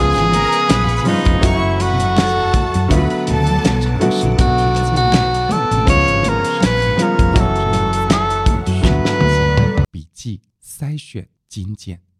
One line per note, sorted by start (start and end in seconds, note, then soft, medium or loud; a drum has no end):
0.00 0.11 C#2 loud
0.00 0.85 C#3 medium
0.00 0.85 F3 medium
0.00 0.86 G#3 medium
0.00 0.86 B3 medium
0.00 1.41 B3 medium
0.00 0.86 F4 medium
0.00 0.25 G#4 medium
0.00 1.08 G#4 loud
0.00 1.41 F5 medium
0.00 0.25 G#5 loud
0.00 1.41 G#5 medium
0.00 2.87 C#6 medium
0.16 0.44 G#1 medium
0.16 snare soft
0.16 closed hi-hat soft
0.31 0.62 A#4 loud
0.31 0.62 A#5 loud
0.31 closed hi-hat medium
0.31 low conga medium
0.52 closed hi-hat soft
0.68 0.98 A#1 loud
0.68 1.23 B4 medium
0.68 1.22 B5 loud
0.68 snare loud
0.68 closed hi-hat loud
0.68 high conga medium
0.89 closed hi-hat soft
1.04 1.32 C#3 medium
1.04 1.33 F3 medium
1.04 1.33 G#3 medium
1.04 1.33 B3 medium
1.04 1.34 F4 medium
1.04 open hi-hat medium
1.04 high conga medium
1.08 1.48 D#4 medium
1.25 1.40 F1 medium
1.25 kick medium
1.25 closed hi-hat medium
1.40 2.50 F#1 medium
1.40 2.47 E3 medium
1.40 2.48 F#3 medium
1.40 2.48 A3 medium
1.40 2.48 C#4 medium
1.40 2.49 F#4 medium
1.40 2.89 A4 medium
1.40 1.73 C#5 medium
1.40 2.89 E5 medium
1.40 5.83 F#5 medium
1.40 1.72 C#6 loud
1.40 kick loud
1.40 closed hi-hat loud
1.40 muted conga soft
1.47 1.83 E4 loud
1.80 3.29 F#4 loud
1.80 2.10 B4 medium
1.80 2.10 B5 loud
1.80 closed hi-hat medium
1.80 muted conga soft
2.00 closed hi-hat medium
2.17 2.87 A4 loud
2.17 2.87 A5 loud
2.17 snare loud
2.17 closed hi-hat medium
2.17 high conga medium
2.54 muted fingered electric bass stroke medium
2.54 kick loud
2.54 closed hi-hat medium
2.54 low conga medium
2.74 2.88 F#2 medium
2.74 closed hi-hat medium
2.88 3.06 D2 loud
2.88 3.80 D3 medium
2.88 3.80 F#3 medium
2.88 3.81 A3 medium
2.88 3.81 B3 medium
2.88 7.31 B3 medium
2.88 2.98 F4 medium
2.88 5.84 A5 medium
2.88 5.84 D6 medium
2.88 kick medium
2.88 closed hi-hat medium
2.88 muted conga soft
2.92 3.22 B4 medium
2.92 3.22 B5 loud
2.97 3.84 F#4 loud
3.10 closed hi-hat soft
3.27 3.58 D2 medium
3.27 3.99 A4 loud
3.27 3.99 A5 loud
3.27 closed hi-hat medium
3.27 low conga medium
3.47 closed hi-hat medium
3.64 3.94 B1 loud
3.64 snare loud
3.64 closed hi-hat loud
3.64 high conga medium
3.99 4.28 D3 medium
3.99 4.28 F#3 medium
3.99 4.28 A3 medium
3.99 4.29 B3 medium
3.99 4.29 F#4 loud
3.99 closed hi-hat medium
3.99 high conga medium
4.21 4.36 A#1 medium
4.21 closed hi-hat medium
4.37 5.46 B1 loud
4.37 5.43 D3 medium
4.37 5.44 F#3 medium
4.37 5.44 A3 medium
4.37 5.44 B3 medium
4.37 5.45 F#4 medium
4.37 kick loud
4.37 closed hi-hat medium
4.37 muted conga soft
4.41 4.93 F#4 loud
4.58 closed hi-hat soft
4.75 closed hi-hat medium
4.75 muted conga soft
4.96 5.54 F#4 loud
4.96 closed hi-hat medium
5.12 snare loud
5.12 closed hi-hat medium
5.12 high conga medium
5.34 closed hi-hat soft
5.49 5.88 A4 loud
5.49 muted fingered electric bass stroke soft
5.49 closed hi-hat medium
5.49 low conga medium
5.71 5.84 A1 medium
5.71 closed hi-hat medium
5.85 6.03 C#2 loud
5.85 6.76 C#3 medium
5.85 6.76 F3 medium
5.85 6.77 G#3 medium
5.85 6.77 B3 medium
5.85 6.78 F4 medium
5.85 7.34 F5 medium
5.85 7.34 G#5 medium
5.85 8.80 C#6 medium
5.85 kick medium
5.85 closed hi-hat medium
5.85 muted conga soft
5.90 6.30 C#5 loud
6.08 6.36 G#1 medium
6.08 closed hi-hat soft
6.23 closed hi-hat medium
6.23 low conga medium
6.29 6.64 A#4 loud
6.44 closed hi-hat medium
6.60 6.91 A#1 loud
6.60 snare loud
6.60 closed hi-hat loud
6.60 high conga medium
6.66 7.04 B4 loud
6.82 closed hi-hat soft
6.96 7.24 C#3 medium
6.96 7.25 F3 medium
6.96 7.25 G#3 medium
6.96 7.26 B3 medium
6.96 7.26 F4 medium
6.96 closed hi-hat medium
6.96 high conga medium
7.03 7.41 A#4 medium
7.19 7.32 F1 medium
7.19 kick medium
7.19 closed hi-hat medium
7.33 8.43 F#1 medium
7.33 8.39 E3 medium
7.33 8.40 F#3 medium
7.33 8.40 A3 medium
7.33 8.40 C#4 medium
7.33 8.41 F#4 medium
7.33 8.82 A4 medium
7.33 8.82 E5 medium
7.33 9.85 F#5 medium
7.33 kick loud
7.33 closed hi-hat loud
7.33 muted conga soft
7.39 8.11 A4 loud
7.56 closed hi-hat soft
7.73 closed hi-hat medium
7.73 muted conga soft
7.93 closed hi-hat medium
8.10 8.55 A4 loud
8.10 snare loud
8.10 closed hi-hat medium
8.10 high conga medium
8.30 closed hi-hat soft
8.46 muted fingered electric bass stroke medium
8.46 kick loud
8.46 closed hi-hat medium
8.46 low conga medium
8.66 8.80 F#2 medium
8.66 closed hi-hat soft
8.82 8.99 D2 loud
8.82 9.72 D3 medium
8.82 9.73 F#3 medium
8.82 9.73 A3 medium
8.82 9.74 B3 medium
8.82 9.74 F#4 medium
8.82 9.85 A4 medium
8.82 9.85 D5 medium
8.82 9.85 B5 medium
8.82 kick medium
8.82 snare medium
8.82 muted conga medium
8.87 9.85 B4 loud
9.05 muted fingered electric bass stroke soft
9.05 snare medium
9.21 9.65 D2 loud
9.21 high tom medium
9.21 low conga medium
9.57 mid tom loud
9.57 high conga medium
9.78 9.85 C#2 loud
9.78 mid tom medium